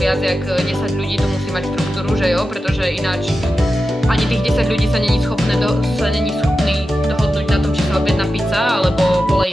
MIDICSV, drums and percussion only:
0, 0, Header, 1, 2, 480
1, 0, Start_track
1, 0, Tempo, 600000
1, 949, Time_signature, 4, 2, 24, 8
1, 7548, End_track
2, 0, Start_track
2, 0, Title_t, "Drums"
2, 112, Note_on_c, 9, 82, 44
2, 192, Note_off_c, 9, 82, 0
2, 225, Note_on_c, 9, 42, 73
2, 231, Note_on_c, 9, 82, 50
2, 305, Note_off_c, 9, 42, 0
2, 311, Note_off_c, 9, 82, 0
2, 349, Note_on_c, 9, 82, 49
2, 429, Note_off_c, 9, 82, 0
2, 464, Note_on_c, 9, 42, 83
2, 466, Note_on_c, 9, 38, 106
2, 468, Note_on_c, 9, 82, 71
2, 544, Note_off_c, 9, 42, 0
2, 546, Note_off_c, 9, 38, 0
2, 548, Note_off_c, 9, 82, 0
2, 587, Note_on_c, 9, 82, 46
2, 667, Note_off_c, 9, 82, 0
2, 707, Note_on_c, 9, 42, 90
2, 709, Note_on_c, 9, 82, 48
2, 787, Note_off_c, 9, 42, 0
2, 789, Note_off_c, 9, 82, 0
2, 829, Note_on_c, 9, 82, 50
2, 909, Note_off_c, 9, 82, 0
2, 945, Note_on_c, 9, 42, 75
2, 945, Note_on_c, 9, 49, 89
2, 946, Note_on_c, 9, 36, 106
2, 948, Note_on_c, 9, 82, 75
2, 1025, Note_off_c, 9, 42, 0
2, 1025, Note_off_c, 9, 49, 0
2, 1026, Note_off_c, 9, 36, 0
2, 1028, Note_off_c, 9, 82, 0
2, 1065, Note_on_c, 9, 42, 52
2, 1068, Note_on_c, 9, 82, 50
2, 1145, Note_off_c, 9, 42, 0
2, 1148, Note_off_c, 9, 82, 0
2, 1185, Note_on_c, 9, 82, 50
2, 1190, Note_on_c, 9, 42, 69
2, 1265, Note_off_c, 9, 82, 0
2, 1270, Note_off_c, 9, 42, 0
2, 1306, Note_on_c, 9, 82, 41
2, 1308, Note_on_c, 9, 42, 52
2, 1386, Note_off_c, 9, 82, 0
2, 1388, Note_off_c, 9, 42, 0
2, 1427, Note_on_c, 9, 38, 97
2, 1427, Note_on_c, 9, 42, 79
2, 1428, Note_on_c, 9, 82, 70
2, 1429, Note_on_c, 9, 54, 67
2, 1507, Note_off_c, 9, 38, 0
2, 1507, Note_off_c, 9, 42, 0
2, 1508, Note_off_c, 9, 82, 0
2, 1509, Note_off_c, 9, 54, 0
2, 1545, Note_on_c, 9, 82, 49
2, 1550, Note_on_c, 9, 42, 53
2, 1625, Note_off_c, 9, 82, 0
2, 1630, Note_off_c, 9, 42, 0
2, 1664, Note_on_c, 9, 82, 45
2, 1667, Note_on_c, 9, 36, 95
2, 1667, Note_on_c, 9, 42, 70
2, 1744, Note_off_c, 9, 82, 0
2, 1747, Note_off_c, 9, 36, 0
2, 1747, Note_off_c, 9, 42, 0
2, 1782, Note_on_c, 9, 82, 42
2, 1788, Note_on_c, 9, 42, 49
2, 1862, Note_off_c, 9, 82, 0
2, 1868, Note_off_c, 9, 42, 0
2, 1903, Note_on_c, 9, 42, 85
2, 1903, Note_on_c, 9, 82, 67
2, 1983, Note_off_c, 9, 42, 0
2, 1983, Note_off_c, 9, 82, 0
2, 2024, Note_on_c, 9, 82, 45
2, 2025, Note_on_c, 9, 42, 49
2, 2104, Note_off_c, 9, 82, 0
2, 2105, Note_off_c, 9, 42, 0
2, 2142, Note_on_c, 9, 42, 74
2, 2147, Note_on_c, 9, 36, 98
2, 2222, Note_off_c, 9, 42, 0
2, 2227, Note_off_c, 9, 36, 0
2, 2264, Note_on_c, 9, 42, 54
2, 2265, Note_on_c, 9, 82, 50
2, 2344, Note_off_c, 9, 42, 0
2, 2345, Note_off_c, 9, 82, 0
2, 2381, Note_on_c, 9, 82, 69
2, 2382, Note_on_c, 9, 42, 88
2, 2384, Note_on_c, 9, 48, 55
2, 2461, Note_off_c, 9, 82, 0
2, 2462, Note_off_c, 9, 42, 0
2, 2464, Note_off_c, 9, 48, 0
2, 2503, Note_on_c, 9, 82, 45
2, 2506, Note_on_c, 9, 42, 48
2, 2583, Note_off_c, 9, 82, 0
2, 2586, Note_off_c, 9, 42, 0
2, 2624, Note_on_c, 9, 45, 93
2, 2624, Note_on_c, 9, 46, 87
2, 2704, Note_off_c, 9, 45, 0
2, 2704, Note_off_c, 9, 46, 0
2, 2745, Note_on_c, 9, 82, 49
2, 2746, Note_on_c, 9, 42, 48
2, 2746, Note_on_c, 9, 43, 94
2, 2825, Note_off_c, 9, 82, 0
2, 2826, Note_off_c, 9, 42, 0
2, 2826, Note_off_c, 9, 43, 0
2, 2865, Note_on_c, 9, 42, 86
2, 2865, Note_on_c, 9, 49, 98
2, 2865, Note_on_c, 9, 82, 76
2, 2867, Note_on_c, 9, 36, 118
2, 2945, Note_off_c, 9, 42, 0
2, 2945, Note_off_c, 9, 49, 0
2, 2945, Note_off_c, 9, 82, 0
2, 2947, Note_off_c, 9, 36, 0
2, 2985, Note_on_c, 9, 82, 54
2, 2986, Note_on_c, 9, 42, 53
2, 3065, Note_off_c, 9, 82, 0
2, 3066, Note_off_c, 9, 42, 0
2, 3110, Note_on_c, 9, 42, 67
2, 3190, Note_off_c, 9, 42, 0
2, 3226, Note_on_c, 9, 36, 96
2, 3226, Note_on_c, 9, 42, 55
2, 3227, Note_on_c, 9, 82, 43
2, 3306, Note_off_c, 9, 36, 0
2, 3306, Note_off_c, 9, 42, 0
2, 3307, Note_off_c, 9, 82, 0
2, 3344, Note_on_c, 9, 38, 105
2, 3344, Note_on_c, 9, 42, 77
2, 3347, Note_on_c, 9, 54, 69
2, 3347, Note_on_c, 9, 82, 75
2, 3424, Note_off_c, 9, 38, 0
2, 3424, Note_off_c, 9, 42, 0
2, 3427, Note_off_c, 9, 54, 0
2, 3427, Note_off_c, 9, 82, 0
2, 3467, Note_on_c, 9, 42, 57
2, 3469, Note_on_c, 9, 82, 52
2, 3547, Note_off_c, 9, 42, 0
2, 3549, Note_off_c, 9, 82, 0
2, 3586, Note_on_c, 9, 42, 72
2, 3587, Note_on_c, 9, 36, 97
2, 3587, Note_on_c, 9, 82, 47
2, 3666, Note_off_c, 9, 42, 0
2, 3667, Note_off_c, 9, 36, 0
2, 3667, Note_off_c, 9, 82, 0
2, 3707, Note_on_c, 9, 42, 48
2, 3709, Note_on_c, 9, 82, 46
2, 3787, Note_off_c, 9, 42, 0
2, 3789, Note_off_c, 9, 82, 0
2, 3826, Note_on_c, 9, 42, 89
2, 3828, Note_on_c, 9, 36, 92
2, 3830, Note_on_c, 9, 82, 66
2, 3906, Note_off_c, 9, 42, 0
2, 3908, Note_off_c, 9, 36, 0
2, 3910, Note_off_c, 9, 82, 0
2, 3944, Note_on_c, 9, 42, 50
2, 3951, Note_on_c, 9, 82, 49
2, 4024, Note_off_c, 9, 42, 0
2, 4031, Note_off_c, 9, 82, 0
2, 4065, Note_on_c, 9, 42, 77
2, 4068, Note_on_c, 9, 36, 98
2, 4069, Note_on_c, 9, 82, 54
2, 4145, Note_off_c, 9, 42, 0
2, 4148, Note_off_c, 9, 36, 0
2, 4149, Note_off_c, 9, 82, 0
2, 4185, Note_on_c, 9, 42, 52
2, 4190, Note_on_c, 9, 82, 54
2, 4265, Note_off_c, 9, 42, 0
2, 4270, Note_off_c, 9, 82, 0
2, 4306, Note_on_c, 9, 42, 86
2, 4307, Note_on_c, 9, 54, 74
2, 4308, Note_on_c, 9, 38, 119
2, 4308, Note_on_c, 9, 82, 74
2, 4386, Note_off_c, 9, 42, 0
2, 4387, Note_off_c, 9, 54, 0
2, 4388, Note_off_c, 9, 38, 0
2, 4388, Note_off_c, 9, 82, 0
2, 4428, Note_on_c, 9, 42, 51
2, 4430, Note_on_c, 9, 82, 45
2, 4508, Note_off_c, 9, 42, 0
2, 4510, Note_off_c, 9, 82, 0
2, 4547, Note_on_c, 9, 42, 90
2, 4548, Note_on_c, 9, 82, 56
2, 4627, Note_off_c, 9, 42, 0
2, 4628, Note_off_c, 9, 82, 0
2, 4668, Note_on_c, 9, 42, 48
2, 4669, Note_on_c, 9, 82, 52
2, 4748, Note_off_c, 9, 42, 0
2, 4749, Note_off_c, 9, 82, 0
2, 4789, Note_on_c, 9, 42, 83
2, 4790, Note_on_c, 9, 82, 77
2, 4869, Note_off_c, 9, 42, 0
2, 4870, Note_off_c, 9, 82, 0
2, 4908, Note_on_c, 9, 42, 58
2, 4910, Note_on_c, 9, 82, 55
2, 4988, Note_off_c, 9, 42, 0
2, 4990, Note_off_c, 9, 82, 0
2, 5032, Note_on_c, 9, 42, 67
2, 5112, Note_off_c, 9, 42, 0
2, 5149, Note_on_c, 9, 36, 98
2, 5150, Note_on_c, 9, 42, 52
2, 5153, Note_on_c, 9, 82, 43
2, 5229, Note_off_c, 9, 36, 0
2, 5230, Note_off_c, 9, 42, 0
2, 5233, Note_off_c, 9, 82, 0
2, 5269, Note_on_c, 9, 38, 99
2, 5269, Note_on_c, 9, 42, 82
2, 5272, Note_on_c, 9, 54, 72
2, 5272, Note_on_c, 9, 82, 76
2, 5349, Note_off_c, 9, 38, 0
2, 5349, Note_off_c, 9, 42, 0
2, 5352, Note_off_c, 9, 54, 0
2, 5352, Note_off_c, 9, 82, 0
2, 5391, Note_on_c, 9, 82, 51
2, 5393, Note_on_c, 9, 42, 56
2, 5471, Note_off_c, 9, 82, 0
2, 5473, Note_off_c, 9, 42, 0
2, 5509, Note_on_c, 9, 82, 51
2, 5512, Note_on_c, 9, 42, 72
2, 5589, Note_off_c, 9, 82, 0
2, 5592, Note_off_c, 9, 42, 0
2, 5630, Note_on_c, 9, 42, 49
2, 5630, Note_on_c, 9, 82, 46
2, 5710, Note_off_c, 9, 42, 0
2, 5710, Note_off_c, 9, 82, 0
2, 5750, Note_on_c, 9, 82, 66
2, 5751, Note_on_c, 9, 36, 91
2, 5751, Note_on_c, 9, 42, 93
2, 5830, Note_off_c, 9, 82, 0
2, 5831, Note_off_c, 9, 36, 0
2, 5831, Note_off_c, 9, 42, 0
2, 5869, Note_on_c, 9, 42, 49
2, 5870, Note_on_c, 9, 82, 48
2, 5949, Note_off_c, 9, 42, 0
2, 5950, Note_off_c, 9, 82, 0
2, 5989, Note_on_c, 9, 42, 80
2, 5989, Note_on_c, 9, 82, 53
2, 5991, Note_on_c, 9, 36, 98
2, 6069, Note_off_c, 9, 42, 0
2, 6069, Note_off_c, 9, 82, 0
2, 6071, Note_off_c, 9, 36, 0
2, 6110, Note_on_c, 9, 42, 53
2, 6110, Note_on_c, 9, 82, 55
2, 6190, Note_off_c, 9, 42, 0
2, 6190, Note_off_c, 9, 82, 0
2, 6226, Note_on_c, 9, 82, 75
2, 6227, Note_on_c, 9, 42, 85
2, 6228, Note_on_c, 9, 54, 68
2, 6229, Note_on_c, 9, 38, 125
2, 6306, Note_off_c, 9, 82, 0
2, 6307, Note_off_c, 9, 42, 0
2, 6308, Note_off_c, 9, 54, 0
2, 6309, Note_off_c, 9, 38, 0
2, 6347, Note_on_c, 9, 82, 46
2, 6350, Note_on_c, 9, 42, 52
2, 6427, Note_off_c, 9, 82, 0
2, 6430, Note_off_c, 9, 42, 0
2, 6468, Note_on_c, 9, 82, 54
2, 6469, Note_on_c, 9, 42, 92
2, 6470, Note_on_c, 9, 36, 112
2, 6548, Note_off_c, 9, 82, 0
2, 6549, Note_off_c, 9, 42, 0
2, 6550, Note_off_c, 9, 36, 0
2, 6589, Note_on_c, 9, 42, 48
2, 6591, Note_on_c, 9, 82, 50
2, 6669, Note_off_c, 9, 42, 0
2, 6671, Note_off_c, 9, 82, 0
2, 6709, Note_on_c, 9, 42, 84
2, 6709, Note_on_c, 9, 82, 80
2, 6789, Note_off_c, 9, 42, 0
2, 6789, Note_off_c, 9, 82, 0
2, 6830, Note_on_c, 9, 82, 55
2, 6831, Note_on_c, 9, 42, 58
2, 6910, Note_off_c, 9, 82, 0
2, 6911, Note_off_c, 9, 42, 0
2, 6954, Note_on_c, 9, 42, 72
2, 7034, Note_off_c, 9, 42, 0
2, 7069, Note_on_c, 9, 42, 52
2, 7069, Note_on_c, 9, 82, 42
2, 7070, Note_on_c, 9, 36, 100
2, 7149, Note_off_c, 9, 42, 0
2, 7149, Note_off_c, 9, 82, 0
2, 7150, Note_off_c, 9, 36, 0
2, 7186, Note_on_c, 9, 38, 104
2, 7186, Note_on_c, 9, 42, 77
2, 7189, Note_on_c, 9, 54, 69
2, 7189, Note_on_c, 9, 82, 75
2, 7266, Note_off_c, 9, 38, 0
2, 7266, Note_off_c, 9, 42, 0
2, 7269, Note_off_c, 9, 54, 0
2, 7269, Note_off_c, 9, 82, 0
2, 7306, Note_on_c, 9, 82, 51
2, 7313, Note_on_c, 9, 42, 56
2, 7386, Note_off_c, 9, 82, 0
2, 7393, Note_off_c, 9, 42, 0
2, 7426, Note_on_c, 9, 82, 50
2, 7432, Note_on_c, 9, 36, 105
2, 7432, Note_on_c, 9, 42, 75
2, 7506, Note_off_c, 9, 82, 0
2, 7512, Note_off_c, 9, 36, 0
2, 7512, Note_off_c, 9, 42, 0
2, 7548, End_track
0, 0, End_of_file